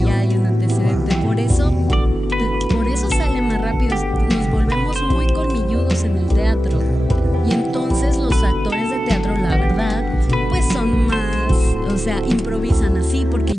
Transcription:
0.00 0.95 A2 loud
0.00 1.87 E3 medium
0.00 8.27 A3 medium
0.00 0.68 B3 loud
0.00 0.70 C4 medium
0.00 0.71 E4 medium
0.00 1.87 E4 medium
0.00 1.52 F#4 loud
0.00 0.72 G4 loud
0.00 0.11 B4 medium
0.30 closed hi-hat medium
0.68 1.43 B3 medium
0.68 1.44 C4 medium
0.68 1.44 E4 medium
0.68 1.45 G4 loud
0.68 closed hi-hat medium
0.94 1.24 B1 loud
1.10 1.47 G5 medium
1.10 snare loud
1.10 closed hi-hat medium
1.22 1.49 A2 loud
1.48 1.89 E2 loud
1.48 1.86 B3 medium
1.48 1.87 C4 medium
1.48 1.87 E4 medium
1.48 1.88 F#4 medium
1.48 1.87 D5 medium
1.48 kick loud
1.48 open hi-hat medium
1.88 2.67 G1 loud
1.88 5.07 D3 medium
1.88 2.46 B3 medium
1.88 2.47 D4 medium
1.88 2.47 F#4 medium
1.88 2.48 A4 loud
1.88 5.07 F#5 medium
1.88 kick loud
1.88 closed hi-hat medium
1.93 2.03 D5 loud
2.30 3.12 B4 loud
2.30 closed hi-hat medium
2.51 3.05 B3 medium
2.51 3.05 D4 medium
2.51 3.06 F#4 medium
2.51 3.07 B4 medium
2.70 3.09 B1 loud
2.70 snare loud
2.70 closed hi-hat medium
3.08 3.71 G1 loud
3.08 3.83 B3 medium
3.08 3.84 D4 medium
3.08 3.84 F#4 medium
3.08 3.93 A4 loud
3.08 3.85 B4 medium
3.08 kick medium
3.08 closed hi-hat medium
3.50 closed hi-hat medium
3.73 4.12 G1 loud
3.73 kick medium
3.88 5.00 B3 medium
3.88 5.01 D4 medium
3.88 4.73 G4 medium
3.88 5.02 A4 medium
3.88 5.01 F#5 medium
3.88 closed hi-hat medium
4.13 4.52 G1 loud
4.13 kick medium
4.30 snare loud
4.30 closed hi-hat medium
4.53 4.96 G1 loud
4.53 kick medium
4.70 4.93 B4 medium
4.70 closed hi-hat medium
4.93 5.10 F#1 loud
4.93 6.50 C5 medium
4.93 closed hi-hat medium
5.08 5.76 A1 medium
5.08 8.27 C3 medium
5.08 5.66 C4 loud
5.08 5.67 E4 medium
5.08 8.27 E4 medium
5.08 5.67 G4 medium
5.08 5.68 C5 loud
5.08 kick loud
5.08 closed hi-hat medium
5.50 closed hi-hat medium
5.71 6.28 E2 loud
5.71 6.25 C4 medium
5.71 6.25 E4 medium
5.71 6.26 G4 medium
5.71 6.26 D5 medium
5.90 snare loud
5.90 closed hi-hat medium
6.28 7.07 C2 loud
6.28 7.03 C4 medium
6.28 7.04 E4 medium
6.28 7.04 G4 medium
6.28 6.39 A4 medium
6.28 kick medium
6.28 closed hi-hat medium
6.38 7.08 B4 loud
6.71 closed hi-hat medium
7.08 7.49 E2 loud
7.08 7.83 C4 medium
7.08 7.33 D4 medium
7.08 7.84 E4 medium
7.08 7.84 G4 medium
7.08 7.32 B4 medium
7.08 7.85 B4 loud
7.08 7.32 E5 medium
7.08 kick medium
7.08 closed hi-hat medium
7.34 7.72 B3 medium
7.34 7.71 G4 medium
7.34 7.49 F#5 medium
7.50 7.87 G5 medium
7.50 snare loud
7.50 closed hi-hat medium
7.74 8.28 G3 medium
7.74 8.27 E4 medium
7.89 8.29 A1 loud
7.89 8.27 C4 medium
7.89 8.27 E4 medium
7.89 8.28 G4 medium
7.89 8.28 C5 medium
7.89 8.28 B5 medium
7.89 kick loud
7.89 closed hi-hat medium
8.13 closed hi-hat medium
8.29 8.69 G1 loud
8.29 11.47 D3 medium
8.29 11.47 G3 medium
8.29 13.53 A3 medium
8.29 8.87 B3 loud
8.29 8.87 D4 medium
8.29 8.88 F#4 medium
8.29 8.88 A4 loud
8.29 8.68 B4 loud
8.29 11.47 F#5 medium
8.29 kick loud
8.29 closed hi-hat medium
8.70 9.54 A4 loud
8.70 closed hi-hat medium
8.92 9.45 B3 medium
8.92 9.46 D4 medium
8.92 9.46 F#4 medium
8.92 9.47 A4 medium
9.10 9.49 G1 loud
9.10 snare loud
9.10 closed hi-hat medium
9.49 10.11 G1 loud
9.49 10.23 B3 medium
9.49 10.24 D4 medium
9.49 10.34 G4 medium
9.49 10.25 B4 medium
9.49 10.25 F#5 medium
9.49 kick medium
9.49 closed hi-hat medium
9.90 closed hi-hat medium
10.13 10.52 G1 loud
10.13 kick medium
10.28 11.40 B3 medium
10.28 11.41 D4 medium
10.28 11.41 F#4 medium
10.28 11.42 A4 medium
10.28 closed hi-hat medium
10.33 11.08 B4 loud
10.53 10.92 G1 loud
10.53 kick medium
10.70 snare loud
10.70 closed hi-hat medium
10.93 11.35 G1 loud
10.93 kick loud
11.10 13.47 C5 loud
11.10 closed hi-hat medium
11.33 11.49 B1 loud
11.33 closed hi-hat medium
11.48 12.66 D1 loud
11.48 13.53 D3 medium
11.48 13.53 F#3 medium
11.48 12.06 C4 loud
11.48 13.53 C4 medium
11.48 12.07 E4 medium
11.48 13.53 E4 medium
11.48 12.07 F#4 medium
11.48 12.08 A4 loud
11.48 kick loud
11.48 closed hi-hat medium
11.90 closed hi-hat medium
12.11 12.65 C4 medium
12.11 12.65 E4 medium
12.11 12.66 F#4 medium
12.11 12.66 A4 medium
12.30 snare loud
12.30 closed hi-hat medium
12.68 13.53 D2 loud
12.68 13.43 C4 medium
12.68 13.44 E4 medium
12.68 13.44 F#4 medium
12.68 13.45 A4 loud
12.68 kick loud
12.68 open hi-hat medium
13.10 closed hi-hat medium
13.48 13.53 C4 medium
13.48 13.53 E4 medium
13.48 closed hi-hat medium

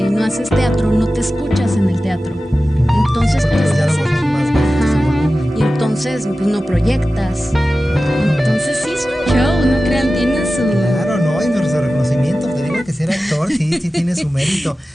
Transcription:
0.00 0.48 C3 medium
0.00 0.48 A#3 medium
0.00 0.48 D4 medium
0.00 0.49 D4 medium
0.00 0.49 E4 medium
0.00 0.49 A4 medium
0.00 0.49 A#4 medium
0.51 1.48 G1 loud
0.51 0.72 G2 medium
0.51 0.72 F3 medium
0.51 4.51 B3 medium
0.51 0.72 B3 medium
0.51 4.51 E4 medium
0.51 0.73 E4 loud
0.51 4.51 F4 medium
0.51 4.51 A4 medium
0.51 4.51 B4 medium
1.51 2.49 G2 medium
1.51 1.73 G2 medium
1.51 1.72 F3 medium
1.51 1.72 B3 medium
1.51 1.72 E4 medium
2.52 3.15 D2 medium
2.89 3.04 A#5 medium
3.06 3.21 D6 medium
3.19 3.50 G1 medium
3.19 3.37 F5 medium
3.39 3.54 D5 medium
3.51 4.51 G2 medium
3.51 3.74 G2 medium
3.51 3.73 F3 medium
3.51 3.73 B3 medium
3.51 3.72 E4 medium
3.56 3.70 D5 medium
3.72 3.87 D5 medium
3.88 4.04 A#4 medium
4.05 4.22 F4 medium
4.22 4.55 D4 medium
4.54 5.57 D2 loud
4.54 4.76 D3 medium
4.54 9.25 C4 medium
4.54 4.76 C4 medium
4.54 5.23 D4 medium
4.54 9.25 E4 medium
4.54 9.25 F#4 medium
4.54 4.76 F#4 medium
4.54 4.77 B4 medium
4.54 9.25 D5 medium
5.60 6.69 D3 medium
5.60 5.84 D3 medium
5.60 5.83 C4 medium
5.60 5.83 F#4 medium
5.60 5.83 B4 medium
6.73 7.49 A1 medium
7.53 7.91 D2 medium
7.53 7.95 A#4 loud
7.95 9.25 D3 medium
7.95 8.22 D3 medium
7.95 8.22 C4 medium
7.95 8.21 F#4 medium
7.95 8.21 B4 medium
7.95 8.37 C5 medium
8.39 8.82 D5 medium
8.85 9.28 B4 medium
9.26 12.80 G1 medium
9.26 12.81 G2 medium
9.26 12.77 B3 medium
9.26 12.78 E4 medium
9.26 12.79 F4 medium
9.26 12.81 D5 medium
9.30 12.86 F3 medium
9.30 12.82 B3 medium
9.30 12.81 A4 medium
9.35 12.90 B3 medium

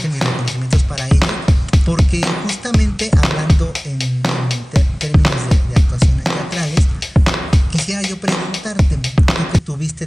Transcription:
0.21 snare loud
0.21 clap loud
0.21 closed hi-hat loud
0.48 closed hi-hat medium
0.73 kick loud
0.73 closed hi-hat loud
0.98 closed hi-hat medium
1.11 kick medium
1.22 snare medium
1.22 clap loud
1.22 closed hi-hat loud
1.48 kick medium
1.48 closed hi-hat medium
1.73 kick loud
1.73 closed hi-hat loud
1.99 kick loud
1.99 closed hi-hat medium
2.23 snare loud
2.23 clap loud
2.23 closed hi-hat loud
2.49 closed hi-hat medium
2.74 kick loud
2.74 closed hi-hat loud
2.99 closed hi-hat medium
3.13 kick medium
3.24 snare medium
3.24 clap loud
3.24 closed hi-hat loud
3.50 kick medium
3.50 closed hi-hat medium
3.75 closed hi-hat loud
4.01 closed hi-hat medium
4.25 snare loud
4.25 clap loud
4.25 closed hi-hat loud
4.51 closed hi-hat medium
4.76 kick loud
4.76 closed hi-hat loud
5.01 closed hi-hat medium
5.14 kick medium
5.25 snare medium
5.25 clap loud
5.25 closed hi-hat loud
5.51 kick medium
5.51 closed hi-hat medium
5.76 kick loud
5.76 closed hi-hat loud
6.02 kick loud
6.02 closed hi-hat medium
6.26 snare loud
6.26 clap loud
6.26 closed hi-hat loud
6.52 open hi-hat medium
6.77 kick loud
6.77 closed hi-hat loud
7.02 closed hi-hat medium
7.16 kick medium
7.27 snare medium
7.27 clap loud
7.27 closed hi-hat loud
7.53 kick medium
7.53 closed hi-hat medium
7.78 closed hi-hat loud
8.04 closed hi-hat medium
8.28 snare loud
8.28 clap loud
8.28 closed hi-hat medium
8.54 closed hi-hat medium
8.79 kick loud
8.79 closed hi-hat medium
9.04 closed hi-hat medium
9.18 kick medium
9.29 snare medium
9.29 clap loud
9.29 closed hi-hat loud
9.55 kick medium
9.55 closed hi-hat medium

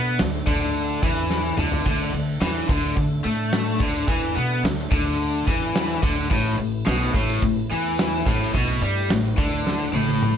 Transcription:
0.00 0.18 B2 medium
0.00 0.19 B3 loud
0.00 6.27 D4 medium
0.00 6.27 A4 medium
0.00 6.27 E5 medium
0.19 0.46 D2 medium
0.19 0.42 D3 medium
0.19 snare loud
0.19 open hi-hat medium
0.47 0.99 D2 loud
0.47 1.02 D3 loud
0.47 kick loud
0.47 open hi-hat medium
0.75 open hi-hat medium
1.03 1.54 E2 loud
1.03 1.57 E3 loud
1.03 kick loud
1.03 open hi-hat medium
1.30 snare medium
1.57 1.84 D2 medium
1.57 1.85 D3 loud
1.57 mid tom medium
1.72 floor tom medium
1.85 2.12 D2 medium
1.85 2.12 D3 loud
1.85 kick medium
1.85 crash medium
2.14 2.40 D2 medium
2.14 2.36 D3 medium
2.14 open hi-hat medium
2.41 2.67 E2 medium
2.41 2.68 E3 loud
2.41 snare loud
2.41 open hi-hat medium
2.68 2.95 D2 medium
2.68 2.96 D3 loud
2.68 kick loud
2.68 open hi-hat medium
2.97 3.23 D2 medium
2.97 3.19 D3 medium
2.97 kick medium
2.97 open hi-hat medium
3.24 3.77 A2 medium
3.24 3.80 A3 loud
3.24 open hi-hat medium
3.53 snare loud
3.53 open hi-hat medium
3.80 4.07 D2 medium
3.80 4.08 D3 loud
3.80 kick loud
3.80 open hi-hat medium
4.08 4.34 E2 medium
4.08 4.36 E3 loud
4.08 kick loud
4.08 open hi-hat medium
4.35 4.63 B2 medium
4.35 4.63 B3 loud
4.35 open hi-hat medium
4.63 4.90 D2 medium
4.63 4.86 D3 medium
4.63 snare loud
4.63 open hi-hat medium
4.79 snare soft
4.91 5.44 D2 medium
4.91 5.47 D3 loud
4.91 kick loud
4.91 open hi-hat medium
5.20 open hi-hat medium
5.48 6.00 E2 medium
5.48 6.02 E3 loud
5.48 kick loud
5.48 open hi-hat medium
5.75 snare loud
5.75 open hi-hat medium
6.03 6.29 D2 medium
6.03 6.30 D3 loud
6.03 kick loud
6.03 open hi-hat medium
6.29 6.57 A1 medium
6.29 6.57 A2 loud
6.29 10.37 A3 medium
6.29 10.37 E4 medium
6.29 10.37 B4 medium
6.29 kick loud
6.29 open hi-hat medium
6.58 6.85 A1 medium
6.58 6.81 A2 medium
6.58 open hi-hat medium
6.86 7.13 B1 medium
6.86 7.14 B2 loud
6.86 snare loud
6.86 open hi-hat medium
7.01 snare soft
7.14 7.41 A1 medium
7.14 7.42 A2 medium
7.14 kick loud
7.14 open hi-hat medium
7.42 7.69 A1 medium
7.42 7.65 A2 medium
7.42 kick medium
7.42 open hi-hat medium
7.70 8.23 E2 medium
7.70 8.25 E3 loud
7.70 open hi-hat medium
7.99 snare loud
7.99 open hi-hat medium
8.26 8.52 A1 medium
8.26 8.53 A2 loud
8.26 kick loud
8.26 open hi-hat medium
8.54 8.80 B1 medium
8.54 8.81 B2 loud
8.54 kick medium
8.54 open hi-hat medium
8.82 9.08 G2 medium
8.82 9.09 G3 loud
8.82 open hi-hat medium
9.09 9.36 A1 medium
9.09 9.32 A2 medium
9.09 snare loud
9.09 open hi-hat medium
9.37 9.90 D2 medium
9.37 9.92 D3 loud
9.37 kick loud
9.37 open hi-hat medium
9.67 snare medium
9.93 10.37 A1 medium
9.93 10.37 A2 loud
9.93 high tom medium
10.08 high tom medium
10.22 mid tom medium

